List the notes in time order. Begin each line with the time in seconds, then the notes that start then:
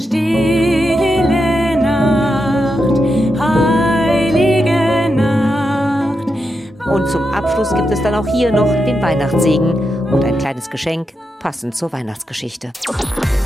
0.33 C#2 G#3 E4 G#4 C#5
0.90 E5
1.16 C#2 A3 D#4 F#4 F#5
1.75 E5
2.00 C2 G#3 D#4 F#4 D#5
2.54 C#5
2.78 C2 G#3 D#4 F#4 C5
3.55 B1 G#3 C#4 F4 B4
4.08 D5
4.32 A2 F#3 C#4 F#4 D#5
4.88 C#5
5.16 G#2 D#3 D#4 G#4 C5
6.86 C#2 E3 C#4 G#4 C#5
7.44 E5
7.70 C#2 F#3 D#4 A4 F#5
8.27 E5
8.53 C2 F#3 D#4 G#4 D#5
9.06 C#5
9.33 C2 F#3 D#4 G#4 C5
10.11 C#2 E3 C#4 G#4 C#5